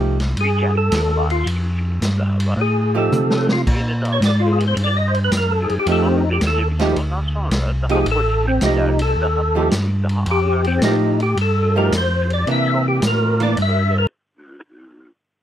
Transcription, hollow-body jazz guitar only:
0.00 0.16 F3 soft
0.00 0.17 A3 medium
0.00 0.17 D#4 medium
0.00 0.17 G4 medium
2.95 3.63 F3 medium
2.95 3.64 A3 medium
2.95 3.64 D#4 medium
2.95 3.64 G4 medium
5.87 6.21 F3 medium
5.87 6.22 A3 medium
5.87 6.22 D#4 medium
5.87 6.22 G4 medium
6.79 6.95 F3 medium
6.79 6.95 A3 medium
6.79 6.95 D#4 medium
6.79 6.96 G4 medium
7.89 8.05 F3 medium
7.89 8.05 A3 medium
7.89 8.06 D#4 medium
7.89 8.05 G4 medium
8.62 8.96 F3 medium
8.62 8.97 A3 soft
8.62 8.97 D#4 medium
8.62 8.97 G4 medium
9.55 9.70 F3 medium
9.55 9.71 A3 soft
9.55 9.71 D#4 soft
9.55 9.71 G4 medium
10.83 11.17 F3 medium
10.83 11.17 A3 medium
10.83 11.17 D#4 medium
10.83 11.17 G4 medium
11.76 11.91 F3 medium
11.76 11.91 A3 medium
11.76 11.91 D#4 medium
11.76 11.92 G4 medium
12.48 13.33 E3 medium
12.48 13.33 A#3 medium
12.48 13.34 D4 medium
13.40 13.56 E3 medium
13.40 13.56 A#3 medium
13.40 13.56 D4 medium

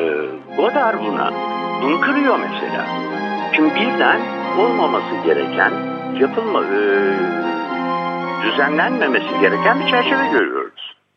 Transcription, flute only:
0.48 0.99 F5 medium
1.04 1.29 G5 medium
1.30 1.82 G#5 medium
1.83 1.89 A#5 medium
2.09 2.15 G5 medium
2.35 2.41 F5 medium
2.61 2.67 G5 medium
2.87 3.11 G5 medium
3.12 3.18 F5 medium
3.38 3.64 G5 medium
3.65 4.18 F5 medium
4.17 4.43 G5 loud
4.43 4.96 G#5 medium
4.97 5.25 G5 medium
5.24 6.05 E5 medium
6.18 6.33 F5 medium
6.32 6.48 G5 medium
6.47 6.62 G#5 medium
6.61 6.76 F5 medium
6.75 6.88 G5 medium
6.89 7.41 F5 medium
7.43 7.68 G5 medium
7.70 8.21 G#5 medium
8.24 8.49 A#5 medium
8.51 8.57 G5 medium
8.77 8.83 F5 medium
9.02 9.08 G5 medium
9.28 9.56 G5 medium
9.54 9.79 A#5 medium
9.79 9.85 G#5 medium
10.06 10.39 G5 loud

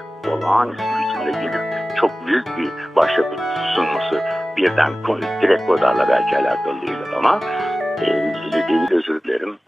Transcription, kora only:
0.00 0.29 E3 medium
0.00 0.25 D4 medium
0.00 0.51 E4 medium
0.00 0.29 G#4 medium
0.00 0.63 A4 medium
0.00 1.10 B4 medium
0.23 1.40 A2 medium
0.23 0.41 E5 medium
0.41 1.45 E5 medium
0.78 1.77 A3 medium
0.78 1.93 C#5 medium
1.14 2.09 B4 medium
1.33 2.50 E3 medium
1.52 2.46 A4 medium
1.71 1.89 G#4 medium
1.90 2.52 G#4 medium
2.09 3.32 B4 medium
2.46 3.61 D3 medium
2.46 2.64 A4 medium
2.65 3.74 A4 medium
3.02 4.70 D4 medium
3.02 4.48 F#4 medium
3.37 4.94 E4 medium
3.56 4.72 E3 medium
3.75 5.07 A4 medium
3.94 4.12 G#4 medium
4.12 4.72 G#4 medium
4.31 5.54 B4 medium
4.66 5.82 A2 medium
4.66 4.86 E5 medium
4.86 5.89 E5 medium
5.22 6.38 A3 medium
5.22 6.37 C#5 medium
5.59 6.50 B4 medium
5.77 6.92 E3 medium
5.96 7.27 A4 medium
6.32 7.47 G#4 medium
6.50 7.73 B4 medium
6.87 8.02 D3 medium
7.05 8.16 D5 medium
7.24 8.88 D4 medium
7.41 8.88 A3 medium
7.41 8.88 F#4 medium
7.60 8.88 G#4 medium
7.97 8.88 E3 medium
8.34 8.52 E4 medium
8.52 8.88 E4 medium

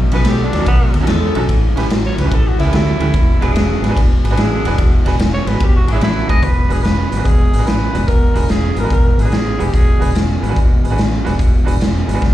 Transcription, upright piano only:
0.12 0.19 C#4 medium
0.12 0.20 D#4 medium
0.12 0.20 F#4 medium
0.12 0.20 B4 medium
0.53 0.56 F#4 soft
0.53 0.58 A4 medium
0.58 0.66 C#4 medium
0.58 0.66 D#4 medium
0.58 0.67 F#4 medium
0.58 0.67 A4 medium
0.93 0.97 F#4 soft
0.93 0.98 A4 medium
1.01 1.08 C#4 medium
1.01 1.08 D#4 medium
1.01 1.09 F#4 medium
1.01 1.09 A4 medium
1.35 1.42 C#4 medium
1.35 1.43 D#4 medium
1.35 1.43 F#4 medium
1.35 1.43 A4 loud
1.76 1.83 C#4 medium
1.76 1.84 E4 medium
1.76 1.84 G4 medium
1.76 1.84 B4 loud
2.17 2.21 G4 soft
2.17 2.22 B4 medium
2.24 2.31 C#4 medium
2.24 2.32 E4 medium
2.24 2.32 G4 medium
2.24 2.32 B4 medium
2.58 2.62 G4 soft
2.58 2.63 B4 medium
2.64 2.72 C#4 medium
2.64 2.72 E4 medium
2.64 2.73 G4 medium
2.64 2.73 B4 medium
3.00 3.07 C#4 medium
3.00 3.07 E4 medium
3.00 3.08 G4 medium
3.00 3.08 B4 medium
3.41 3.48 D4 loud
3.41 3.49 F#4 medium
3.41 3.49 G#4 medium
3.41 3.49 B4 loud
3.82 3.86 G#4 medium
3.82 3.87 B4 medium
3.89 3.96 D4 medium
3.89 3.96 F#4 medium
3.89 3.97 G#4 medium
3.89 3.97 B4 loud
4.23 4.27 G#4 medium
4.23 4.28 B4 medium
4.30 4.37 D4 medium
4.30 4.38 F#4 medium
4.30 4.38 G#4 medium
4.30 4.38 B4 medium
4.66 4.72 D4 loud
4.66 4.72 F#4 medium
4.66 4.73 G#4 medium
4.66 4.73 B4 loud
5.05 5.13 D4 medium
5.05 5.13 F#4 medium
5.05 5.13 G#4 medium
5.05 5.14 B4 loud
5.46 5.50 G#4 soft
5.46 5.51 B4 medium
5.52 5.60 D4 medium
5.52 5.61 F#4 medium
5.52 5.61 G#4 medium
5.52 5.61 B4 medium
5.87 5.91 G#4 soft
5.87 5.92 B4 soft
5.94 6.02 D4 medium
5.94 6.02 F#4 medium
5.94 6.02 G#4 medium
5.94 6.02 C#5 medium
6.27 6.35 D4 medium
6.27 6.36 F#4 medium
6.27 6.36 G#4 medium
6.27 6.37 B4 medium
6.68 6.77 D4 medium
6.68 6.77 F#4 medium
6.68 6.77 G#4 medium
6.68 6.78 B4 medium
7.10 7.15 G#4 soft
7.10 7.16 B4 soft
7.17 7.25 D4 medium
7.17 7.25 F#4 medium
7.17 7.26 G#4 medium
7.17 7.26 B4 medium
7.51 7.56 G#4 soft
7.51 7.57 B4 soft
7.58 7.66 D4 medium
7.58 7.67 F#4 medium
7.58 7.67 G#4 medium
7.58 7.67 B4 medium
7.93 8.01 D4 medium
7.93 8.01 F#4 medium
7.93 8.01 G#4 medium
7.93 8.02 B4 medium
8.34 8.42 D4 medium
8.34 8.42 F#4 medium
8.34 8.42 G#4 medium
8.34 8.43 B4 medium
8.77 8.80 G#4 soft
8.77 8.81 B4 soft
8.83 8.90 D4 medium
8.83 8.91 F#4 medium
8.83 8.91 G#4 medium
8.83 8.91 B4 medium
9.18 9.22 G#4 soft
9.18 9.23 B4 soft
9.24 9.32 D4 medium
9.24 9.32 F#4 medium
9.24 9.33 G#4 medium
9.24 9.33 B4 medium
9.59 9.66 D4 medium
9.59 9.67 F#4 medium
9.59 9.67 G#4 medium
9.59 9.67 B4 medium
9.99 10.07 D4 medium
9.99 10.07 F#4 medium
9.99 10.08 G#4 medium
9.99 10.08 B4 medium
10.41 10.45 G#4 soft
10.41 10.46 B4 medium
10.49 10.56 D4 medium
10.49 10.56 F#4 medium
10.49 10.57 G#4 medium
10.49 10.57 B4 medium
10.83 10.87 G#4 medium
10.83 10.88 B4 medium
10.90 10.97 D4 medium
10.90 10.98 F#4 medium
10.90 10.98 G#4 medium
10.90 10.98 B4 medium
11.24 11.32 D4 medium
11.24 11.32 F#4 medium
11.24 11.32 G#4 medium
11.24 11.33 B4 medium
11.65 11.72 D4 medium
11.65 11.73 F#4 medium
11.65 11.73 G#4 medium
11.65 11.73 B4 medium
12.06 12.10 G#4 medium
12.06 12.12 B4 medium
12.13 12.21 D4 medium
12.13 12.21 F#4 medium
12.13 12.21 G#4 medium
12.13 12.22 B4 medium

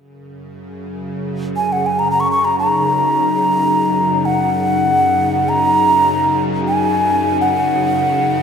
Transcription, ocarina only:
1.56 1.74 G#5 medium
1.72 1.88 F#5 medium
1.86 2.01 G#5 medium
1.99 2.10 A#5 medium
2.11 2.22 A#5 medium
2.20 2.31 C#6 medium
2.31 2.46 C#6 medium
2.45 2.58 A#5 medium
2.59 4.27 A#5 medium
4.25 5.50 F#5 medium
5.49 6.42 A#5 medium
6.68 7.38 G#5 medium
7.41 8.42 F#5 medium

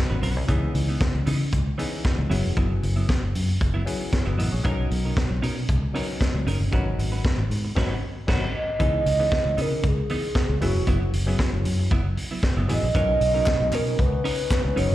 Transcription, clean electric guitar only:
0.10 0.20 C#4 medium
0.10 0.21 F#4 medium
0.10 0.21 B4 medium
0.22 0.42 C#4 medium
0.22 0.35 F#4 medium
0.22 0.34 B4 medium
0.35 muted clean electric guitar stroke soft
0.48 0.72 E3 medium
0.48 0.73 B3 medium
0.48 0.73 D#4 medium
0.74 muted clean electric guitar stroke soft
0.88 1.00 E3 soft
0.88 1.00 B3 soft
0.88 0.99 D#4 medium
1.14 muted clean electric guitar stroke medium
1.26 1.42 E3 medium
1.26 1.40 B3 medium
1.26 1.39 D#4 medium
1.40 muted clean electric guitar stroke medium
1.66 muted clean electric guitar stroke soft
1.78 1.94 E3 medium
1.78 1.92 B3 medium
1.78 1.91 D#4 medium
1.92 muted clean electric guitar stroke soft
2.18 muted clean electric guitar stroke soft
2.30 2.46 F#3 medium
2.30 2.44 B3 medium
2.30 2.43 E4 medium
2.44 muted clean electric guitar stroke soft
2.57 2.72 F#3 medium
2.57 2.70 B3 medium
2.57 2.69 E4 medium
2.70 muted clean electric guitar stroke soft
2.83 muted clean electric guitar stroke soft
2.96 3.07 F#3 soft
2.96 3.07 B3 medium
2.96 3.07 E4 medium
3.08 muted clean electric guitar stroke soft
3.22 muted clean electric guitar stroke medium
3.48 muted clean electric guitar stroke soft
3.61 muted clean electric guitar stroke soft
3.74 3.85 F#3 medium
3.74 3.86 B3 medium
3.74 3.86 E4 medium
3.86 muted clean electric guitar stroke soft
4.00 muted clean electric guitar stroke soft
4.13 muted clean electric guitar stroke soft
4.26 4.36 F#3 medium
4.26 4.38 B3 medium
4.26 4.37 E4 medium
4.38 4.54 F#3 medium
4.38 4.52 B3 medium
4.38 4.51 E4 medium
4.52 muted clean electric guitar stroke soft
4.64 4.88 C#4 medium
4.64 4.89 D#4 medium
4.64 4.89 A#4 loud
4.92 muted clean electric guitar stroke soft
5.05 5.16 C#4 soft
5.05 5.16 D#4 medium
5.05 5.16 A#4 medium
5.30 muted clean electric guitar stroke medium
5.42 5.58 C#4 medium
5.42 5.57 D#4 medium
5.42 5.56 A#4 medium
5.57 muted clean electric guitar stroke soft
5.83 muted clean electric guitar stroke soft
5.95 6.10 C#4 medium
5.95 6.09 D#4 medium
5.95 6.08 A#4 loud
6.09 muted clean electric guitar stroke soft
6.35 muted clean electric guitar stroke soft
6.47 6.62 C#4 medium
6.47 6.61 D#4 medium
6.47 6.60 A#4 medium
6.61 muted clean electric guitar stroke soft
6.72 6.88 C#4 medium
6.72 6.86 F#4 medium
6.72 6.85 B4 medium
6.86 muted clean electric guitar stroke soft
6.99 muted clean electric guitar stroke soft
7.12 7.24 C#4 soft
7.12 7.23 F#4 medium
7.12 7.23 B4 medium
7.25 muted clean electric guitar stroke soft
7.38 muted clean electric guitar stroke medium
7.65 muted clean electric guitar stroke medium
7.77 7.94 C#4 medium
7.77 7.95 F#4 loud
7.77 7.95 B4 loud
8.29 8.47 C#4 medium
8.29 8.46 F#4 medium
8.29 8.46 B4 medium
8.80 9.04 E3 medium
8.80 9.04 B3 medium
8.80 9.04 D#4 medium
9.06 muted clean electric guitar stroke soft
9.19 9.31 E3 soft
9.19 9.31 B3 soft
9.19 9.30 D#4 medium
9.45 muted clean electric guitar stroke soft
9.57 9.73 E3 medium
9.57 9.71 B3 medium
9.57 9.70 D#4 medium
9.72 muted clean electric guitar stroke medium
9.97 muted clean electric guitar stroke soft
10.10 10.25 E3 medium
10.10 10.23 B3 medium
10.10 10.23 D#4 loud
10.24 muted clean electric guitar stroke soft
10.50 muted clean electric guitar stroke soft
10.62 10.77 F#3 medium
10.62 10.75 B3 medium
10.62 10.74 E4 medium
10.76 muted clean electric guitar stroke soft
10.87 11.03 F#3 medium
10.87 11.01 B3 loud
10.87 11.00 E4 loud
11.02 muted clean electric guitar stroke medium
11.14 muted clean electric guitar stroke soft
11.28 11.39 F#3 soft
11.28 11.39 B3 soft
11.28 11.38 E4 soft
11.54 muted clean electric guitar stroke medium
11.79 muted clean electric guitar stroke soft
11.91 12.07 F#3 medium
11.91 12.04 B3 medium
11.91 12.03 E4 loud
12.04 muted clean electric guitar stroke soft
12.17 muted clean electric guitar stroke soft
12.31 12.42 F#3 soft
12.31 12.42 B3 medium
12.31 12.42 E4 medium
12.57 12.68 F#3 medium
12.57 12.68 B3 medium
12.57 12.68 E4 medium
12.69 12.85 F#3 medium
12.69 12.83 B3 medium
12.69 12.82 E4 medium
12.84 muted clean electric guitar stroke soft
12.95 13.19 C#4 medium
12.95 13.19 D#4 medium
12.95 13.20 A#4 loud
13.21 muted clean electric guitar stroke soft
13.34 13.46 C#4 medium
13.34 13.46 D#4 medium
13.34 13.45 A#4 medium
13.61 muted clean electric guitar stroke soft
13.73 13.89 C#4 medium
13.73 13.86 D#4 medium
13.73 13.85 A#4 medium
13.87 muted clean electric guitar stroke soft
14.13 muted clean electric guitar stroke soft
14.24 14.40 C#4 medium
14.24 14.37 D#4 medium
14.24 14.37 A#4 loud
14.38 muted clean electric guitar stroke soft
14.64 muted clean electric guitar stroke medium
14.76 14.92 C#4 medium
14.76 14.90 D#4 medium
14.76 14.89 A#4 medium
14.90 muted clean electric guitar stroke medium

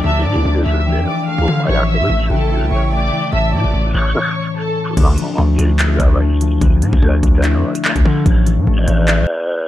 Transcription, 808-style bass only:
0.04 0.26 D2 loud
0.25 0.35 A2 loud
0.36 0.45 D2 loud
0.45 0.65 D2 loud
0.66 0.99 D2 loud
0.97 1.06 F2 loud
1.38 1.47 D2 loud
1.48 1.68 D3 loud
1.68 2.01 A1 loud
2.00 2.09 A2 loud
2.10 2.29 A1 loud
2.30 2.63 A1 loud
2.61 2.70 C#2 loud
2.71 3.11 A1 loud
3.33 3.55 A1 loud
3.53 3.64 A2 loud
3.64 3.73 A1 loud
3.74 3.94 A1 loud
3.94 4.14 A1 loud
4.97 5.17 D2 loud
5.38 5.58 D2 loud
5.59 5.98 D2 loud
6.00 6.59 D2 loud
6.62 6.84 D2 loud
6.82 6.92 A2 loud
6.93 7.02 D2 loud
7.03 7.22 D2 loud
7.23 7.56 D2 loud
7.55 7.64 F2 loud
7.96 8.05 D2 loud
8.05 8.25 D3 loud
8.26 8.59 A1 loud
8.57 8.67 A2 loud
8.67 8.87 A1 loud
8.88 9.21 A1 loud
9.19 9.27 C#2 loud

